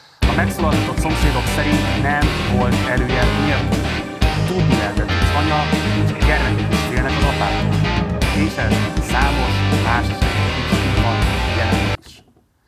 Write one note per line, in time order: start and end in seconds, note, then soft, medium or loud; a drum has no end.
0.22 0.34 C1 loud
0.22 0.33 C2 loud
0.22 0.33 G2 loud
0.22 4.18 C4 medium
0.22 4.18 G4 medium
0.22 4.18 D5 medium
0.22 kick loud
0.22 open hi-hat medium
0.34 0.47 C1 medium
0.34 0.46 C2 medium
0.34 0.47 G2 medium
0.48 muted distorted electric guitar stroke medium
0.48 muted picked electric bass stroke soft
0.59 0.72 C1 medium
0.59 0.71 C2 medium
0.59 0.72 G2 medium
0.71 0.84 G#1 medium
0.71 0.84 G#2 medium
0.71 0.84 D#3 loud
0.71 snare loud
0.71 open hi-hat medium
0.84 muted distorted electric guitar stroke medium
0.84 muted picked electric bass stroke soft
0.98 kick medium
1.09 1.44 A#1 loud
1.09 1.46 A#2 medium
1.09 1.47 F3 medium
1.09 1.47 A#3 medium
1.09 snare soft
1.22 kick loud
1.22 open hi-hat medium
1.46 1.82 G1 loud
1.46 1.83 G2 medium
1.46 1.84 D3 loud
1.46 1.84 G3 loud
1.72 snare loud
1.72 open hi-hat medium
1.84 1.96 C1 loud
1.84 1.95 C2 medium
1.84 1.96 G2 loud
1.84 snare soft
1.97 2.09 C1 medium
1.97 2.09 C2 medium
1.97 2.10 G2 medium
2.10 muted distorted electric guitar stroke medium
2.10 muted picked electric bass stroke soft
2.21 2.45 D#1 loud
2.21 2.46 D#2 medium
2.21 2.47 A#2 loud
2.21 2.47 D#3 loud
2.21 kick loud
2.21 open hi-hat medium
2.48 2.59 C1 medium
2.48 2.59 C2 medium
2.48 2.59 G2 medium
2.60 2.72 C1 medium
2.60 2.71 C2 medium
2.60 2.71 G2 medium
2.72 2.84 G1 medium
2.72 2.84 G2 medium
2.72 2.84 D3 loud
2.72 snare loud
2.72 open hi-hat medium
2.84 muted distorted electric guitar stroke medium
2.84 muted picked electric bass stroke soft
2.97 kick medium
3.09 3.45 G#1 medium
3.09 3.46 G#2 medium
3.09 3.46 D#3 medium
3.09 3.46 G#3 loud
3.22 kick loud
3.22 open hi-hat medium
3.47 3.59 C1 medium
3.47 3.58 C2 medium
3.47 3.59 G2 loud
3.59 3.72 C1 medium
3.59 3.71 C2 medium
3.59 3.71 G2 medium
3.72 3.84 C1 medium
3.72 3.83 C2 medium
3.72 3.84 G2 medium
3.72 snare loud
3.72 open hi-hat medium
3.84 3.97 D#1 medium
3.84 3.96 D#2 medium
3.84 3.96 A#2 loud
3.84 snare soft
4.21 4.34 G#1 loud
4.21 4.33 G#2 loud
4.21 4.33 D#3 loud
4.21 8.18 G#3 medium
4.21 8.19 D#4 medium
4.21 6.20 A#4 medium
4.21 kick loud
4.21 crash loud
4.34 4.45 G#1 medium
4.34 4.45 G#2 medium
4.34 4.47 D#3 medium
4.46 muted picked electric bass stroke soft
4.46 muted distorted electric guitar stroke medium
4.58 4.69 G#1 medium
4.58 4.72 G#2 medium
4.58 4.69 D#3 medium
4.70 4.82 D#2 medium
4.70 4.83 D#3 loud
4.70 4.83 A#3 loud
4.70 snare loud
4.70 open hi-hat medium
4.84 muted picked electric bass stroke soft
4.84 muted distorted electric guitar stroke medium
4.97 kick medium
5.09 5.44 F2 medium
5.09 5.46 F3 medium
5.09 5.46 C4 medium
5.09 5.46 F4 loud
5.22 kick loud
5.22 open hi-hat medium
5.46 5.82 D#2 medium
5.46 5.83 D#3 medium
5.46 5.84 A#3 loud
5.46 5.84 D#4 loud
5.72 snare loud
5.72 open hi-hat medium
5.84 5.96 G#1 medium
5.84 5.96 G#2 medium
5.84 5.96 D#3 loud
5.84 snare soft
5.97 6.08 G#1 medium
5.97 6.09 G#2 medium
5.97 6.10 D#3 medium
6.09 muted picked electric bass stroke soft
6.09 muted distorted electric guitar stroke medium
6.21 6.45 A#1 medium
6.21 6.46 A#2 medium
6.21 6.46 F3 loud
6.21 6.46 A#3 loud
6.21 8.20 G#4 medium
6.21 kick loud
6.21 open hi-hat medium
6.47 6.58 G#1 medium
6.47 6.58 G#2 medium
6.47 6.58 D#3 medium
6.59 6.71 G#1 medium
6.59 6.72 G#2 medium
6.59 6.71 D#3 medium
6.72 6.83 D#2 medium
6.72 6.84 D#3 medium
6.72 6.84 A#3 loud
6.72 snare loud
6.72 open hi-hat medium
6.85 muted picked electric bass stroke soft
6.85 muted distorted electric guitar stroke medium
6.97 kick medium
7.09 7.44 D#2 medium
7.09 7.46 D#3 medium
7.09 7.46 A#3 loud
7.09 7.47 D#4 loud
7.09 snare soft
7.22 kick loud
7.22 open hi-hat medium
7.47 7.59 G#1 loud
7.47 7.58 G#2 medium
7.47 7.58 D#3 loud
7.59 7.72 G#1 medium
7.59 7.70 G#2 medium
7.59 7.70 D#3 medium
7.72 7.84 G#1 medium
7.72 7.83 G#2 medium
7.72 7.84 D#3 medium
7.72 snare medium
7.83 7.96 A#1 medium
7.83 7.96 A#2 medium
7.83 7.96 F3 medium
7.97 mid tom loud
8.10 floor tom medium
8.21 8.33 C1 medium
8.21 8.33 C2 loud
8.21 8.33 G2 loud
8.21 11.95 C4 medium
8.21 11.95 G4 medium
8.21 11.95 D5 medium
8.21 kick loud
8.21 open hi-hat medium
8.21 crash loud
8.34 8.46 C1 medium
8.34 8.46 C2 medium
8.34 8.47 G2 medium
8.47 muted distorted electric guitar stroke medium
8.47 muted picked electric bass stroke soft
8.59 8.72 C1 medium
8.59 8.71 C2 medium
8.59 8.71 G2 medium
8.71 8.85 G#1 medium
8.71 8.83 G#2 medium
8.71 8.83 D#3 loud
8.71 snare loud
8.71 open hi-hat medium
8.84 muted distorted electric guitar stroke medium
8.84 muted picked electric bass stroke soft
8.97 kick medium
9.09 9.45 A#1 medium
9.09 9.45 A#2 medium
9.09 9.46 F3 medium
9.09 9.46 A#3 medium
9.09 snare soft
9.22 kick loud
9.22 open hi-hat medium
9.45 9.82 G1 loud
9.45 9.83 G2 medium
9.45 9.83 D3 medium
9.45 9.83 G3 loud
9.72 snare loud
9.72 open hi-hat medium
9.84 9.96 C1 loud
9.84 9.95 C2 medium
9.84 9.95 G2 loud
9.96 10.09 C1 medium
9.96 10.08 C2 medium
9.96 10.09 G2 medium
10.10 muted distorted electric guitar stroke medium
10.10 muted picked electric bass stroke soft
10.21 10.34 D#1 loud
10.21 10.33 D#2 loud
10.21 10.34 A#2 loud
10.21 kick loud
10.21 open hi-hat medium
10.34 10.46 G1 loud
10.34 10.46 G2 medium
10.34 10.46 D3 loud
10.47 10.70 D#1 loud
10.47 10.71 D#2 medium
10.47 10.71 A#2 medium
10.47 10.72 D#3 loud
10.72 10.96 C1 medium
10.72 10.96 C2 loud
10.72 10.96 G2 loud
10.72 10.96 C3 loud
10.72 snare loud
10.72 open hi-hat medium
10.97 11.20 G#1 loud
10.97 11.21 G#2 medium
10.97 11.22 D#3 loud
10.97 11.22 G#3 loud
10.97 kick medium
11.22 11.34 C1 medium
11.22 11.34 C2 medium
11.22 11.34 G2 loud
11.22 kick loud
11.22 open hi-hat medium
11.35 11.47 A#1 medium
11.35 11.46 A#2 medium
11.35 11.46 F3 loud
11.47 11.71 F1 medium
11.47 11.71 F2 loud
11.47 11.71 C3 medium
11.47 11.72 F3 loud
11.72 11.84 C1 loud
11.72 11.84 C2 medium
11.72 11.84 G2 loud
11.72 snare loud
11.72 open hi-hat medium
11.85 11.95 G1 loud
11.85 11.95 G2 medium
11.85 11.95 D3 loud
11.85 snare soft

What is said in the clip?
a megszólaltatott szomszédok szerint nem volt előjel nélküli. Tudni lehetett, hogy az anya és a gyermekek is félnek az apától. És ez számos más esetben is így van jelenleg is.